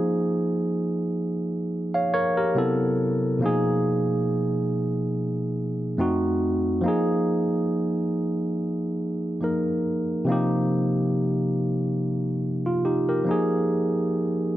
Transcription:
Already playing: F3 A#3 D#4 G#4
1.94 C#5 F5
2.14 A#4 C#5
2.37 G4 A#4
2.55 C3 F#3 B3 E4 A4
3.39 B2 F3 A#3
3.44 D#4 G#4
5.98 F2 A3 C4 D#4 F#4
6.81 F3 A#3
6.86 D#4 G#4
9.41 F3 A#3 D#4 A#4
10.25 C3 F3 A#3
10.30 D#4 G4
12.66 F4
12.85 D#4 G4
13.09 G4 A#4
13.24 F3 A#3
13.29 D#4 G#4

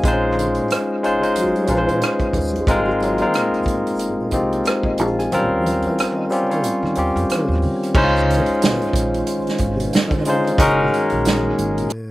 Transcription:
Already playing: G#5
0.04 A#1 G#3 C4 D#4 F4, kick, closed hi-hat
0.08 C5
0.13 C#4
0.39 closed hi-hat
0.55 closed hi-hat
0.70 cross-stick, closed hi-hat
1.03 G#3 C#4 D#4 F4 C5, closed hi-hat
1.21 G#3 C#4 D#4 F4 C5, closed hi-hat
1.36 closed hi-hat
1.56 closed hi-hat
1.67 A#1 G#3 C#4 D#4 F4, kick, closed hi-hat
1.72 B4
1.78 C5
1.88 A#2, closed hi-hat
2.02 cross-stick, closed hi-hat
2.20 kick, closed hi-hat
2.33 D#2, kick, closed hi-hat
2.56 closed hi-hat
2.67 G#1 G#3 C4 D#4 F4 A#4, kick, closed hi-hat
3.02 closed hi-hat
3.18 G#3 A#3 D#4, closed hi-hat
3.22 F4 A#4
3.27 C4
3.34 cross-stick, closed hi-hat
3.54 closed hi-hat
3.66 kick, closed hi-hat
3.87 closed hi-hat
3.99 closed hi-hat
4.31 C2 G#3 C4 D#4 F4, kick, closed hi-hat
4.35 G4
4.52 closed hi-hat
4.65 C5, cross-stick, closed hi-hat
4.83 G#1 D#5, kick
4.98 A#1 F5, closed hi-hat
5.19 G#5, cross-stick, closed hi-hat
5.32 D#2 F#3 C4 C#4 F4 A#4, closed hi-hat
5.38 G3
5.66 closed hi-hat
5.82 closed hi-hat
5.98 cross-stick, closed hi-hat
6.30 G3 C4 C#4 F4 G4, closed hi-hat
6.49 G3 C#4 F4 C5 C#5, closed hi-hat
6.64 closed hi-hat
6.83 D#3, cross-stick
6.95 D#2 G3 C4 C#4 F4 G4, closed hi-hat
7.16 F2, closed hi-hat
7.30 cross-stick, closed hi-hat
7.48 D#2
7.62 D#3, open hi-hat
7.83 cross-stick, closed hi-hat
7.94 C#2 D#3 G#3 C#4 D#4 E4 F4 C5, kick, crash
8.04 F4
8.30 closed hi-hat
8.46 muted upright bass stroke, closed hi-hat
8.62 snare, closed hi-hat
8.81 muted upright bass stroke, closed hi-hat
8.93 A#1, kick, closed hi-hat
9.14 closed hi-hat
9.27 closed hi-hat
9.47 snare, closed hi-hat
9.58 G#1, kick, closed hi-hat
9.80 closed hi-hat
9.93 snare, closed hi-hat
10.11 kick, closed hi-hat
10.25 G#3 C#4 D#4 F4, closed hi-hat
10.29 C5
10.47 closed hi-hat
10.58 F#1 G#3 A#3 C#4 D#4 F#4 G#4 A#4, kick, closed hi-hat
10.94 closed hi-hat
11.10 A#1, closed hi-hat
11.25 snare, closed hi-hat
11.58 G#1, closed hi-hat
11.78 closed hi-hat

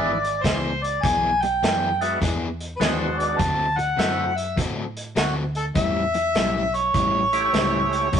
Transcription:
Already playing: G#1 E3 G#3 B3 D4 E4 G#4 D5 E5 G#5
0.24 closed hi-hat
0.43 C#2 E3 B3 D4 G#4 C5, kick, snare, closed hi-hat
0.83 D5, closed hi-hat
1.03 B1 E3 B3 D4 G#4 G#5, kick, closed hi-hat
1.42 G5, muted overdriven electric guitar stroke, closed hi-hat
1.62 F#2 E3 B3 D4 G#4, snare, closed hi-hat
2.01 G#3 B3 D4 F#4 E5, closed hi-hat
2.21 E2 E3 B3 D4 G#4, kick, snare, closed hi-hat
2.60 closed hi-hat
2.76 E3 G#3 B3 B4
2.81 D#2 B3 D4 F#4 G#4 C5, snare, closed hi-hat
3.18 D5, closed hi-hat
3.39 D2 D3 C4 F#4 A4 A5, kick, closed hi-hat
3.77 F#5, muted overdriven electric guitar stroke, closed hi-hat
3.97 F#2 D3 A3 C4 E4 F#4 A4, snare, closed hi-hat
4.37 E5, closed hi-hat
4.57 A2 D3 C4 F#4 A4, kick, closed hi-hat
4.96 closed hi-hat
5.16 D2 D3 C4 F#4 A4, snare, closed hi-hat
5.55 A4, closed hi-hat
5.75 E2 A2 G3 C#4 E4 E5, kick, closed hi-hat
6.14 muted overdriven electric guitar stroke, closed hi-hat
6.35 B1 A2 G3 C#4 E4, snare, closed hi-hat
6.74 C#5, closed hi-hat
6.94 A1 A2 G3 C#4 E4, kick, closed hi-hat
7.33 A3 C#4 E4 G4, closed hi-hat
7.53 C#2 A2 G3 C#4 E4 B4, snare, closed hi-hat
7.57 C5
7.93 closed hi-hat
8.12 A1 A2 G3 C#4 E4, kick, closed hi-hat

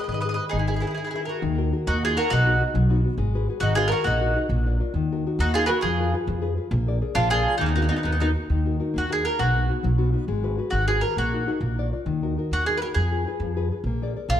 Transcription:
Already playing: G#4 A#4 B4
0.04 B4
0.08 G#2 D#3 D#5
0.12 B4 D#5
0.21 B4 D#5
0.25 G#4 A#4 B4 D#5
0.34 B4 D#5
0.39 G#4 A#4
0.49 G#1 D#3 D#4 G#4
0.58 E4 G#4
0.67 E4 G#4 A#4 B4
0.74 E4 G#4
0.80 E4 G#4 A#4 B4
0.87 E4 G#4
0.94 D#3 E4 G#4
1.04 E4 G#4
1.11 G#4 A#4 B4
1.16 E4
1.25 F#4 G#4 A#4 B4
1.42 D#2 D#3
1.58 D#4 F#4 A#4
1.72 D#4 F#4 A#4
1.87 D#2 A#3 D#4 F#4
2.03 D#4 F4 F#4 G#4 A#4
2.16 D#4 F#4 A#4
2.30 B1 B2 D#4 F#4
2.45 B3 D#4 F#4
2.60 B3 D#4 F#4
2.74 B1 F#3
2.90 B3 D#4 F#4
3.04 B3 D#4 F#4
3.17 G#1 G#3
3.34 F#4 G#4 B4
3.48 F#4 G#4 B4
3.60 G#1 D#3 D#4 F#4
3.75 F4 F#4 G#4 B4
3.88 F#4 A#4
4.04 A#1 A#3 D#4 F#4
4.21 D#4 F#4 A#4
4.35 D#4 F#4 A#4
4.49 A#1 A#3
4.66 F4 A#4 D5
4.80 F4 A#4 D5
4.94 D#2 D#3
5.12 D#4 F#4 A#4
5.27 D#4 F#4 A#4
5.39 D#2 A#3 D#4 F#4
5.54 D#4 F4 F#4 G#4 A#4
5.66 D#4 F#4 G#4 A#4 B4
5.70 F#4
5.81 F2 F3 F4 G#4
6.00 F4 G#4 B4
6.14 F4 G#4 B4
6.27 F2 F3
6.41 F4 G#4 B4
6.57 F4 G#4 B4
6.71 A#1 A#3
6.87 G#4 A#4 D5
7.02 G#4 A#4 D5
7.15 A#1 F3 D4 F4
7.30 F4 G#4 A#4 D5
7.46 G#4 D5
7.58 D#2 D#3 A#3 D#4
7.66 B3 D#4
7.76 B3 D#4 F#4 A#4
7.82 B3 D#4
7.89 B3 D#4 F#4 A#4
7.96 B3 D#4
8.03 D#2 A#3 B3 D#4
8.12 B3 D#4
8.20 B3 D#4 F#4 A#4
8.35 D#4 F#4 A#4
8.50 D#2 D#3
8.66 D#4 F#4 A#4
8.80 D#4 F#4 A#4
8.94 D#2 A#3
8.98 F#4
9.10 D#4 F#4 G#4 A#4
9.25 D#4 F#4 A#4
9.39 B1 B2 F#4
9.54 B3 D#4 F#4
9.69 B3 D#4 F#4
9.83 B1 F#3
9.98 B3 D#4 F#4
10.13 B3 D#4 F#4
10.28 G#1 G#3
10.43 F#4 G#4 B4
10.58 F#4 G#4 B4
10.70 G#1 D#3 F#4
10.88 F#4 G#4 B4
11.01 F#4 G#4 A#4 B4
11.17 A#1 A#3 F#4
11.33 D#4 F#4 A#4
11.47 D#4 F#4 A#4
11.61 A#1 A#3
11.78 F4 A#4 D5
11.92 F4 A#4 D5
12.06 D#2 D#3
12.22 D#4 F#4 A#4
12.38 D#4 F#4 A#4
12.51 D#2 A#3 F#4
12.66 D#4 F#4 G#4 A#4
12.77 B4
12.82 D#4 F#4 A#4
12.94 F2 F3 G#4
13.12 F4 G#4 B4
13.27 F4 G#4 B4
13.40 F2 F3
13.56 F4 G#4 B4
13.71 F4 G#4 B4
13.84 A#1 A#3
14.02 G#4 A#4 D5
14.16 G#4 A#4 D5
14.29 A#1 F3 F4

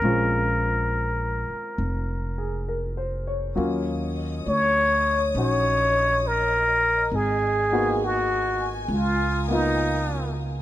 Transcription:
Already playing: A#4
0.02 A#1 G#3 C4 C#4 F4
1.50 muted upright bass stroke
1.78 F1
2.38 G#4
2.69 A#4
2.97 C5
3.27 C#5
3.56 D#2 F#3 A#3 C#4 F4 C#5 D#5 D#6
4.47 D2 C#5
5.35 A#1 C#4 D#4 F#4 C#5
6.27 A#4
7.12 G#1 G#4 G#5
7.72 A#3 B3 D#4 F#4
8.04 F#4
8.88 C#2 A#4 F5 D#6
8.95 F4
9.48 A#3 B3 D#4
9.52 D#4 F4

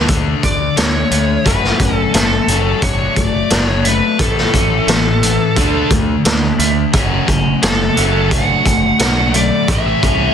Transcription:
0.08 D2 D3 A3 D4, kick, closed hi-hat
0.43 D2 D3 A3 D5, kick, closed hi-hat
0.76 D2 D3 A3 C#5, snare, closed hi-hat
1.11 D2 D3 A3, closed hi-hat
1.44 F#1 F#2 F#3 A3 C#4 B4, kick, closed hi-hat
1.64 snare
1.79 F#1 F#3 A3 C#4, kick, closed hi-hat
1.94 A4
2.14 F#1 F#3 A3 A4, snare, closed hi-hat
2.47 F#1 F#3 A3 C#4, closed hi-hat
2.82 F#1 F#3 A3 D4 C#5, kick, closed hi-hat
3.16 F#1 F#3 A3 D5, kick, closed hi-hat
3.50 F#1 F#3 A3 D4, snare, closed hi-hat
3.66 C#5
3.85 F#3 A3 B4, closed hi-hat
4.19 A1 A2 E3 A3 A4, kick, closed hi-hat
4.38 snare
4.53 A1 A2 E3 A3 C#4, kick, closed hi-hat
4.87 A1 A2 E3 A3, snare, closed hi-hat
5.22 A2 E3, closed hi-hat
5.56 D2 D3 A3 D4, kick, closed hi-hat
5.90 D2 D3 A3, kick, closed hi-hat
6.25 D2 D3 A3, snare, closed hi-hat
6.59 D2 D3 A3, closed hi-hat
6.93 F#1 F#2 C#3 F#3 A3 C#4, kick, closed hi-hat
7.28 F#1 F#2 C#3 F#3 A3 C#4, kick, closed hi-hat
7.62 F#1 F#2 C#3 F#3 A3 A4, snare, closed hi-hat
7.96 F#1 F#2 C#3 F#3 A3 C#4, closed hi-hat
8.31 F#1 D3 F#3 A3 D4 F#5, kick, closed hi-hat
8.65 F#1 D3 F#3 A3, kick, closed hi-hat
8.99 B1 D3 F#3 A3 D4, snare, closed hi-hat
9.34 D3 F#3 A3 D5, closed hi-hat
9.68 A1 A2 E3 A3 E5, kick, closed hi-hat
10.02 C2 A2 E3 A3 C#4, kick, closed hi-hat

